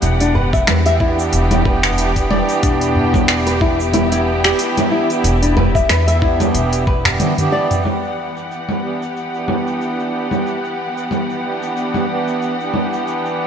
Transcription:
Already playing: harmonium E3 B3 D4 G4, string section E3 B3 G4 F#5
0.02 upright bass E1, open hi-hat, shaker
0.20 nylon-string guitar D4, open hi-hat, shaker
0.35 nylon-string guitar B4, udu
0.53 nylon-string guitar E5, kick, shaker
0.67 upright bass E2, nylon-string guitar B4, finger snap, open hi-hat, low conga, shaker
0.86 nylon-string guitar E5, open hi-hat, shaker
0.99 harmonium E3 B3 D4 G4, nylon-string guitar E4, kick
1.19 shaker
1.33 upright bass E1, open hi-hat, shaker
1.51 open hi-hat, low conga, shaker
1.64 harmonium E3 B3 D4 G4, nylon-string guitar B4, kick
1.83 finger snap, udu, shaker
1.98 open hi-hat, shaker
2.15 harmonium E3 B3 D4 G4, kick, open hi-hat, shaker
2.31 nylon-string guitar D5, low conga
2.49 open hi-hat, shaker
2.63 upright bass E1, nylon-string guitar D4, string section E4, kick, open hi-hat, shaker
2.81 open hi-hat, shaker
2.96 udu
3.14 kick, low conga, shaker
3.28 finger snap, open hi-hat, shaker
3.47 nylon-string guitar B4, open hi-hat, shaker
3.60 harmonium E3 B3 D4 G4, nylon-string guitar E4, kick
3.80 shaker
3.94 nylon-string guitar E4, open hi-hat, low conga, shaker
4.10 harmonium E3 B3 D4, nylon-string guitar E4, open hi-hat, shaker
4.14 harmonium G4
4.44 nylon-string guitar G4, finger snap, shaker
4.59 open hi-hat, shaker
4.77 open hi-hat, low conga, shaker
4.92 nylon-string guitar E4
5.09 harmonium E3 B3 D4 G4, open hi-hat, shaker
5.24 upright bass E1, open hi-hat, shaker
5.42 nylon-string guitar D4, open hi-hat, shaker
5.57 nylon-string guitar B4, udu, low conga
5.75 nylon-string guitar E5, kick, shaker
5.89 upright bass E2, nylon-string guitar B4, finger snap, open hi-hat, shaker
6.08 nylon-string guitar E5, open hi-hat, shaker
6.21 harmonium E3 B3 D4 G4, nylon-string guitar E4, kick
6.40 open hi-hat, low conga, shaker
6.54 upright bass E1, open hi-hat, shaker
6.73 open hi-hat, shaker
6.87 nylon-string guitar B4, kick
7.04 harmonium E3 B3 D4 G4, finger snap, open hi-hat, udu, shaker
7.20 open hi-hat, high tom, low conga, shaker
7.37 harmonium E3 B3 D4 G4, open hi-hat, high tom, udu, shaker
7.52 nylon-string guitar D5
7.71 mid tom, open hi-hat, shaker
7.85 string section E3 B3 G4 F#5, low conga, shaker
8.04 shaker
8.37 shaker
8.51 shaker
8.69 low conga, shaker
8.82 harmonium E3 B3 D4 G4
9.02 shaker
9.17 shaker
9.32 harmonium E3 B3 D4 G4, shaker
9.48 low conga
9.67 shaker
9.81 shaker
10.00 shaker
10.31 harmonium E3 B3 D4 G4, low conga, shaker
10.47 shaker
10.65 shaker
10.97 shaker
11.11 low conga, shaker
11.30 shaker
11.43 harmonium E3 B3 D4 G4
11.63 shaker
11.77 shaker
11.94 low conga, shaker
12.08 harmonium E3 B3 D4 G4
12.28 shaker
12.42 shaker
12.58 harmonium E3 B3 D4 G4, shaker
12.74 low conga
12.93 shaker
13.08 shaker
13.26 shaker

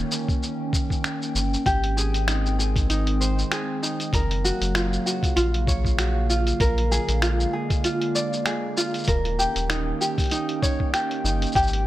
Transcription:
Already playing: ambient pad D#3 A#3 C#4 G5
0.12 cabasa
0.29 kick, cabasa
0.43 cabasa
0.73 kick, cabasa
0.90 kick, cabasa
1.04 finger snap, cabasa
1.22 cabasa
1.35 analog synth bass G1, cabasa
1.54 cabasa
1.66 analog synth bass G#1, ambient pad D#3 G#3 C4, ukulele G4, kick, closed hi-hat, cabasa
1.84 closed hi-hat
1.97 ukulele G#4, cabasa
2.14 closed hi-hat, cabasa
2.28 ukulele D#4, finger snap, closed hi-hat, cabasa
2.46 cabasa
2.59 ukulele G#4, cabasa
2.76 kick, closed hi-hat, cabasa
2.90 ukulele D#4, closed hi-hat, cabasa
3.07 closed hi-hat
3.21 ukulele C5, cabasa
3.39 cabasa
3.52 ukulele G#4, finger snap, closed hi-hat, cabasa
3.83 ukulele D#4, cabasa
4.00 closed hi-hat, cabasa
4.13 analog synth bass F#1, ambient pad C#3 F#3 A#3 F5, ukulele A#4, kick, closed hi-hat, cabasa
4.31 closed hi-hat
4.44 ukulele F#4, cabasa
4.61 analog synth bass F#1, closed hi-hat, cabasa
4.75 ukulele F4, finger snap, closed hi-hat, cabasa
4.93 cabasa
5.06 ukulele F#4, cabasa
5.23 kick, closed hi-hat, cabasa
5.36 analog synth bass A#1, ukulele F4, closed hi-hat, cabasa
5.54 closed hi-hat
5.67 ukulele C#5, kick, cabasa
5.85 kick, cabasa
5.99 ukulele F#4, finger snap, closed hi-hat, cabasa
6.30 ukulele F4, cabasa
6.47 closed hi-hat, cabasa
6.60 analog synth bass A#1, ambient pad D3 G#3, ukulele A#4, kick, closed hi-hat, cabasa
6.78 closed hi-hat
6.92 ukulele G#4, cabasa
7.08 analog synth bass A#1, closed hi-hat, cabasa
7.22 ukulele F4, finger snap, closed hi-hat, cabasa
7.40 cabasa
7.53 ukulele G#4
7.70 kick, closed hi-hat, cabasa
7.84 ukulele F4, closed hi-hat, cabasa
8.02 closed hi-hat
8.15 ukulele D5, cabasa
8.33 cabasa
8.46 ukulele G#4, finger snap, closed hi-hat, cabasa
8.77 ukulele F4, cabasa
8.94 closed hi-hat, cabasa
8.98 cabasa
9.04 analog synth bass D#1, ukulele A#4, kick, closed hi-hat, cabasa
9.08 ambient pad D#3 C#4 G5, cabasa
9.25 closed hi-hat
9.39 ukulele G4, cabasa
9.56 analog synth bass D#1, closed hi-hat, cabasa
9.70 ukulele D#4, finger snap, closed hi-hat, cabasa
10.01 ukulele G4, cabasa
10.18 kick, closed hi-hat, cabasa
10.20 closed hi-hat
10.22 closed hi-hat
10.24 closed hi-hat
10.26 closed hi-hat
10.28 closed hi-hat
10.30 closed hi-hat
10.31 ukulele D#4, closed hi-hat, cabasa
10.49 closed hi-hat
10.62 ukulele C#5, kick, cabasa
10.80 kick
10.93 ukulele G4, finger snap, closed hi-hat, cabasa
11.11 closed hi-hat
11.24 analog synth bass G1, ukulele D#4, cabasa
11.42 closed hi-hat, cabasa
11.46 cabasa
11.52 analog synth bass G#1, ambient pad G#3 C4, ukulele G4, kick, closed hi-hat, cabasa
11.57 cabasa
11.63 cabasa
11.67 cabasa
11.73 closed hi-hat

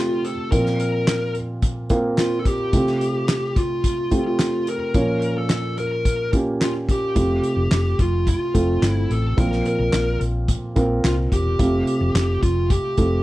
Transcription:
Already playing: felt piano C3 A3 C4 F4 G4, lead electric guitar F4
0.24 lead electric guitar A4, closed hi-hat
0.52 felt piano A#2 F3 A#3 C4 F4 A#4, lead electric guitar A#4, kick, closed hi-hat
0.66 snare
0.80 lead electric guitar A#4, closed hi-hat
1.07 snare, clap, closed hi-hat
1.35 closed hi-hat
1.62 kick, closed hi-hat
1.90 felt piano A#3 C4 F4 A#4, kick, closed hi-hat
2.18 lead electric guitar F4, snare, clap, closed hi-hat
2.39 lead electric guitar A4
2.45 lead electric guitar G4, kick, closed hi-hat
2.73 felt piano C3 A3 C4 F4 G4, kick, closed hi-hat
2.87 snare
3.01 closed hi-hat
3.28 snare, clap, closed hi-hat
3.56 lead electric guitar F4, kick, closed hi-hat
3.84 kick, closed hi-hat
4.11 felt piano A3 C4 F4 G4, kick, closed hi-hat
4.27 lead electric guitar F4
4.39 snare, clap, closed hi-hat
4.67 lead electric guitar A#4, closed hi-hat
4.94 felt piano A#2 F3 A#3 C#4 F4 C#5, kick, closed hi-hat
5.22 closed hi-hat
5.38 lead electric guitar A4
5.49 snare, clap, closed hi-hat
5.78 lead electric guitar A#4, closed hi-hat
6.05 kick, closed hi-hat
6.33 felt piano A#3 C#4 F4 G4, kick, closed hi-hat
6.61 lead electric guitar F4, snare, clap, closed hi-hat
6.89 lead electric guitar G4, kick, closed hi-hat
7.15 fingered electric bass F1, felt piano C3 A3 C4 F4 G4, kick, closed hi-hat
7.43 closed hi-hat
7.56 fingered electric bass F1
7.71 fingered electric bass F1, snare, clap, closed hi-hat
7.99 fingered electric bass F1, lead electric guitar F4, kick, closed hi-hat
8.27 lead electric guitar F4, kick, closed hi-hat
8.54 fingered electric bass F1, felt piano A3 C4 F4 A4, kick, closed hi-hat
8.82 fingered electric bass G1, snare, clap, closed hi-hat
8.87 lead electric guitar E4
9.10 fingered electric bass A1, lead electric guitar A4, closed hi-hat
9.37 fingered electric bass A#1, felt piano A#2 F3 A#3 C4 F4 A#4, lead electric guitar A#4, kick, closed hi-hat
9.52 snare
9.65 lead electric guitar A#4, closed hi-hat
9.79 fingered electric bass A#1
9.93 fingered electric bass A#1, snare, clap, closed hi-hat
10.21 fingered electric bass A#1, closed hi-hat
10.48 kick, closed hi-hat
10.76 fingered electric bass A#1, felt piano A#3 C4 F4 A#4, kick, closed hi-hat
11.04 fingered electric bass C2, lead electric guitar F4, snare, clap, closed hi-hat
11.32 fingered electric bass E1, lead electric guitar G4, kick, closed hi-hat
11.59 fingered electric bass F1, felt piano C3 A3 C4 F4 G4, kick, closed hi-hat
11.87 closed hi-hat
12.01 fingered electric bass F1
12.14 fingered electric bass F1, snare, clap, closed hi-hat
12.42 fingered electric bass F1, lead electric guitar F4, kick, closed hi-hat
12.70 lead electric guitar G4, kick, closed hi-hat
12.97 fingered electric bass F1, felt piano A3 C4 F4 A4, kick, closed hi-hat

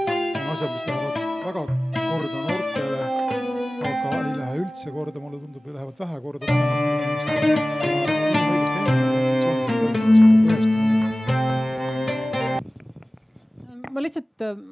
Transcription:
0.07 oud F4, violin F5, darbuka tek
0.35 oud E4, violin E5
0.61 darbuka tek
0.88 oud D4, violin D5, darbuka tek
1.15 oud E4, violin E5
1.41 darbuka tek
1.68 darbuka dum
1.94 oud E4, violin E5
2.21 violin E5
2.48 oud D4, violin D5, darbuka tek
2.75 oud C4, violin C5
3.02 darbuka tek
3.28 oud B3, violin B4, darbuka tek
3.55 violin B4
3.81 oud C4, violin C5, darbuka tek
4.12 oud C4
6.41 violin D#5
6.48 cello D3, oud D4, violin D5, darbuka dum
7.01 violin D5
7.27 cello D#3, oud D#4, violin D#5, darbuka tek
7.36 oud D4
7.42 cello D#3, oud D#4
7.53 cello D3, oud D4, violin D5
7.80 oud F4, violin F5, darbuka tek
8.05 cello D#3, oud D#4, violin D#5, darbuka tek
8.29 cello D#3
8.33 cello D3, oud D4, violin D5
8.85 cello C3, oud C4, violin C5, darbuka dum
9.68 cello A#2, oud A#3, violin A#4, darbuka tek
9.94 cello A2, oud A3, violin A4
10.22 darbuka tek
10.46 cello A2, oud A3, violin A4, darbuka tek
10.74 darbuka ka
11.02 darbuka tek
11.26 cello C3, oud C4, violin C5, darbuka dum
11.80 violin C5
12.07 oud D4, darbuka tek
12.33 cello C3, oud C4, violin C5
12.41 violin A#4
12.47 violin C5

